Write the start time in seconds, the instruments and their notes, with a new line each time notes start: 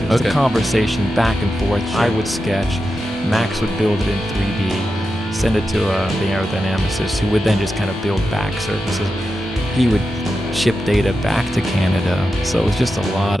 Already playing: picked electric bass D2, distorted electric guitar E2 B2 E3
0.21 distorted electric guitar E2 B2 E3, open hi-hat
0.55 picked electric bass B1, distorted electric guitar E2 B2 E3, snare, open hi-hat
0.90 open hi-hat
1.25 picked electric bass E2, distorted electric guitar E2 B2 E3, kick, open hi-hat
1.59 kick, open hi-hat
1.93 picked electric bass D2, snare, open hi-hat
2.29 open hi-hat
2.63 picked electric bass F#2, kick, open hi-hat
2.82 snare
2.96 distorted electric guitar E2 B2 E3, muted picked electric bass stroke, open hi-hat
3.30 distorted electric guitar E2 B2, picked electric bass G2, snare, open hi-hat
3.35 distorted electric guitar E3
3.67 open hi-hat
4.00 distorted electric guitar A2 E3 A3, picked electric bass A2, kick, open hi-hat
4.35 kick, open hi-hat
4.69 picked electric bass F#2, snare, open hi-hat
5.04 open hi-hat
5.39 picked electric bass E2, kick, open hi-hat
5.73 distorted electric guitar A2 E3 A3, open hi-hat
6.08 picked electric bass D2, distorted electric guitar A2 E3 A3, snare, open hi-hat
6.43 open hi-hat
6.77 picked electric bass C2, distorted electric guitar A2 E3 A3, kick, open hi-hat
7.13 kick, open hi-hat
7.47 picked electric bass A1, snare, open hi-hat
7.83 muted picked electric bass stroke, open hi-hat
8.17 picked electric bass G1, kick, open hi-hat
8.52 distorted electric guitar A2 E3 A3, open hi-hat
8.86 picked electric bass F#1, distorted electric guitar A2 E3 A3, snare, open hi-hat
9.22 open hi-hat
9.56 picked electric bass E1, distorted electric guitar E2 B2 E3, kick, open hi-hat
9.91 kick, open hi-hat
10.25 picked electric bass G1, snare, open hi-hat
10.60 open hi-hat
10.94 picked electric bass B1, kick, open hi-hat
11.29 distorted electric guitar E2 B2 E3, open hi-hat
11.64 picked electric bass D2, distorted electric guitar E2 B2 E3, snare, open hi-hat
11.99 open hi-hat
12.33 picked electric bass E2, distorted electric guitar E2 B2 E3, kick, open hi-hat
12.68 kick, open hi-hat
13.03 picked electric bass F#2, snare, open hi-hat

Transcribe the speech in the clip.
It was Okay. a conversation back and forth. I would sketch, Max would build it in 3D, send it to uh, the aerodynamicist, who would then just kind of build back surfaces. He would ship data back to Canada. So it was just a lot